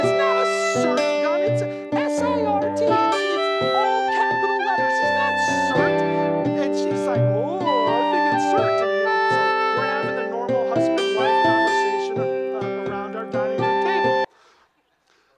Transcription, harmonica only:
0, 0, Header, 1, 2, 480
1, 0, Start_track
1, 0, Tempo, 713436
1, 26, Time_signature, 4, 2, 24, 8
1, 9587, End_track
2, 0, Start_track
2, 0, Title_t, "Harmonica"
2, 0, Program_c, 0, 22
2, 0, Note_on_c, 0, 76, 92
2, 806, Note_off_c, 0, 76, 0
2, 1958, Note_on_c, 0, 69, 97
2, 2117, Note_on_c, 0, 74, 83
2, 2127, Note_off_c, 0, 69, 0
2, 2275, Note_on_c, 0, 76, 81
2, 2285, Note_off_c, 0, 74, 0
2, 2589, Note_on_c, 0, 79, 71
2, 2599, Note_off_c, 0, 76, 0
2, 2759, Note_on_c, 0, 81, 77
2, 2769, Note_off_c, 0, 79, 0
2, 3063, Note_off_c, 0, 81, 0
2, 3090, Note_on_c, 0, 81, 93
2, 4491, Note_off_c, 0, 81, 0
2, 5157, Note_on_c, 0, 83, 85
2, 5312, Note_on_c, 0, 82, 77
2, 5323, Note_off_c, 0, 83, 0
2, 5463, Note_on_c, 0, 81, 80
2, 5474, Note_off_c, 0, 82, 0
2, 5627, Note_on_c, 0, 79, 77
2, 5637, Note_off_c, 0, 81, 0
2, 5786, Note_on_c, 0, 76, 73
2, 5796, Note_off_c, 0, 79, 0
2, 5942, Note_on_c, 0, 74, 80
2, 5952, Note_off_c, 0, 76, 0
2, 6100, Note_on_c, 0, 69, 97
2, 6110, Note_off_c, 0, 74, 0
2, 7035, Note_off_c, 0, 69, 0
2, 7540, Note_on_c, 0, 81, 115
2, 8163, Note_off_c, 0, 81, 0
2, 9164, Note_on_c, 0, 81, 75
2, 9307, Note_off_c, 0, 81, 0
2, 9311, Note_on_c, 0, 81, 102
2, 9587, Note_off_c, 0, 81, 0
2, 9587, End_track
0, 0, End_of_file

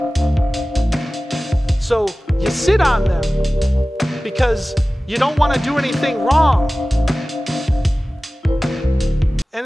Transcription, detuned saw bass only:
0, 0, Header, 1, 2, 480
1, 0, Start_track
1, 0, Key_signature, -1, "minor"
1, 0, Tempo, 769231
1, 1058, Time_signature, 4, 2, 24, 8
1, 5877, End_track
2, 0, Start_track
2, 0, Title_t, "Detuned saw bass"
2, 0, Program_c, 0, 39
2, 96, Note_on_c, 0, 38, 93
2, 215, Note_off_c, 0, 38, 0
2, 470, Note_on_c, 0, 33, 86
2, 564, Note_off_c, 0, 33, 0
2, 1667, Note_on_c, 0, 36, 86
2, 1762, Note_off_c, 0, 36, 0
2, 1775, Note_on_c, 0, 26, 87
2, 2236, Note_off_c, 0, 26, 0
2, 2255, Note_on_c, 0, 36, 76
2, 2375, Note_off_c, 0, 36, 0
2, 3936, Note_on_c, 0, 38, 90
2, 4055, Note_off_c, 0, 38, 0
2, 4310, Note_on_c, 0, 33, 94
2, 4404, Note_off_c, 0, 33, 0
2, 5512, Note_on_c, 0, 36, 84
2, 5605, Note_off_c, 0, 36, 0
2, 5617, Note_on_c, 0, 26, 94
2, 5877, Note_off_c, 0, 26, 0
2, 5877, End_track
0, 0, End_of_file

